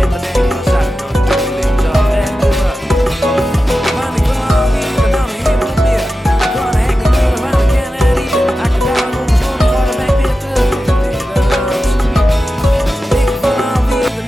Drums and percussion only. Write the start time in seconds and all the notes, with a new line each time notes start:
0.03 cross-stick, high woodblock, shaker
0.19 shaker
0.35 closed hi-hat, cabasa, shaker
0.51 cross-stick, high woodblock, shaker
0.67 kick, shaker
0.83 shaker
0.99 closed hi-hat, cabasa, high woodblock, shaker
1.15 kick, shaker
1.31 cross-stick, clap, shaker
1.47 high woodblock, shaker
1.63 closed hi-hat, cabasa, shaker
1.79 cross-stick, shaker
1.95 kick, high woodblock, shaker
2.11 shaker
2.27 closed hi-hat, cabasa, shaker
2.42 kick, shaker
2.58 high woodblock, shaker
2.74 shaker
2.90 kick, cross-stick, closed hi-hat, cabasa, shaker
3.06 cross-stick, high woodblock, shaker
3.22 shaker
3.38 cross-stick, shaker
3.54 kick, closed hi-hat, cabasa, high woodblock, shaker
3.70 shaker
3.86 cross-stick, clap, shaker
4.02 high woodblock, shaker
4.18 kick, closed hi-hat, cabasa, shaker
4.34 shaker
4.50 kick, high woodblock, shaker
4.66 shaker
4.82 closed hi-hat, cabasa, shaker
4.98 kick, shaker
5.14 cross-stick, high woodblock, shaker
5.30 shaker
5.46 closed hi-hat, cabasa, shaker
5.61 cross-stick, high woodblock, shaker
5.77 kick, shaker
5.93 shaker
6.10 closed hi-hat, cabasa, high woodblock, shaker
6.25 kick, shaker
6.41 cross-stick, clap, shaker
6.57 high woodblock, shaker
6.73 kick, closed hi-hat, cabasa, shaker
6.89 cross-stick, shaker
7.05 kick, high woodblock, shaker
7.21 shaker
7.37 closed hi-hat, cabasa, shaker
7.53 kick, shaker
7.69 high woodblock, shaker
7.85 shaker
8.01 kick, cross-stick, closed hi-hat, cabasa, shaker
8.17 cross-stick, high woodblock, shaker
8.33 shaker
8.49 cross-stick, shaker
8.65 kick, closed hi-hat, cabasa, high woodblock, shaker
8.81 shaker
8.97 cross-stick, clap, shaker
9.13 high woodblock, shaker
9.28 kick, closed hi-hat, cabasa, shaker
9.44 shaker
9.60 kick, high woodblock, shaker
9.76 shaker
9.92 closed hi-hat, cabasa, shaker
10.08 kick, shaker
10.24 cross-stick, high woodblock, shaker
10.40 shaker
10.56 closed hi-hat, cabasa, shaker
10.72 cross-stick, high woodblock, shaker
10.88 kick, shaker
11.04 shaker
11.20 closed hi-hat, cabasa, high woodblock, shaker
11.36 kick, shaker
11.52 cross-stick, clap, shaker
11.68 high woodblock, shaker
11.84 closed hi-hat, cabasa, shaker
12.00 cross-stick, shaker
12.16 kick, high woodblock, shaker
12.32 shaker
12.48 closed hi-hat, cabasa, shaker
12.64 kick, shaker
12.80 high woodblock, shaker
12.95 shaker
13.11 kick, cross-stick, closed hi-hat, cabasa, shaker
13.27 cross-stick, high woodblock, shaker
13.43 shaker
13.59 cross-stick, shaker
13.75 kick, closed hi-hat, cabasa, high woodblock, shaker
13.91 shaker